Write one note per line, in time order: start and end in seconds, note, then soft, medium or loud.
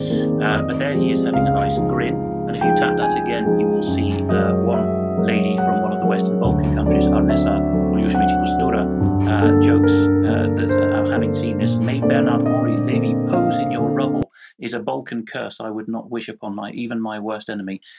0.00 0.55 G#2 soft
0.00 0.10 D#3 soft
0.00 0.11 A#3 soft
0.00 0.11 C4 soft
0.00 0.12 G#4 soft
0.00 0.55 C5 soft
0.00 0.52 D5 medium
0.10 0.48 D#3 soft
0.10 0.49 A#3 soft
0.10 0.49 C4 soft
0.10 0.49 G#4 soft
0.50 0.92 F2 soft
0.50 1.34 D#5 medium
0.94 1.31 F3 soft
0.94 1.31 G#3 soft
0.94 1.31 C4 soft
0.94 1.32 G4 soft
1.33 1.76 C#2 soft
1.33 2.61 F5 medium
1.76 2.58 F3 soft
1.76 2.58 G#3 soft
1.76 2.58 D#4 soft
1.76 2.58 G#4 soft
2.61 3.41 F3 soft
2.61 3.42 G#3 soft
2.61 3.42 D#4 soft
2.61 3.42 G#4 soft
2.61 3.03 G5 medium
3.02 3.87 G#5 medium
3.45 3.84 F3 soft
3.45 3.84 G#3 soft
3.45 3.84 D#4 soft
3.45 3.84 G#4 soft
3.87 4.29 F#2 soft
4.29 5.13 F#3 soft
4.29 5.13 G#3 soft
4.29 5.13 C#4 soft
4.29 5.13 A#4 soft
4.29 4.73 D#5 medium
4.73 5.60 E5 medium
5.17 6.00 F#3 soft
5.17 6.00 G#3 soft
5.17 6.00 C#4 soft
5.17 6.00 A#4 soft
5.58 6.45 F#5 medium
6.03 6.42 F#3 soft
6.03 6.42 G#3 soft
6.03 6.42 C#4 soft
6.03 6.43 A#4 soft
6.44 6.86 D2 soft
6.86 7.68 F#3 soft
6.86 7.69 C4 soft
6.86 7.69 D4 soft
6.86 7.69 A4 soft
6.86 7.29 D5 medium
7.29 8.15 E5 medium
7.73 8.54 F#3 soft
7.73 8.54 C4 soft
7.73 8.55 D4 soft
7.73 8.54 A4 soft
8.14 9.00 F#5 medium
8.59 8.97 F#3 soft
8.59 8.97 C4 soft
8.59 8.97 D4 soft
8.59 8.97 A4 soft
9.00 9.41 G2 soft
9.42 10.23 D3 soft
9.42 10.24 A#3 soft
9.42 10.24 D4 soft
9.42 9.84 A4 medium
9.83 10.71 A#4 medium
10.27 11.11 D3 soft
10.27 11.11 A#3 soft
10.27 11.12 D4 soft
10.27 11.12 A4 soft
10.69 11.58 C5 medium
11.15 11.55 D3 soft
11.15 11.55 A#3 soft
11.15 11.56 D4 soft
11.15 11.56 A4 soft
11.60 12.02 A#2 soft
12.02 12.87 D3 soft
12.02 12.87 A#3 soft
12.02 12.87 C4 soft
12.02 12.87 A4 soft
12.02 12.46 D5 medium
12.46 13.34 D#5 medium
12.91 13.75 D3 soft
12.91 13.75 A#3 soft
12.91 13.76 C4 soft
12.91 13.76 A4 soft
13.33 14.22 F5 medium
13.78 14.18 D3 soft
13.78 14.19 A#3 soft
13.78 14.19 C4 soft
13.78 14.19 A4 soft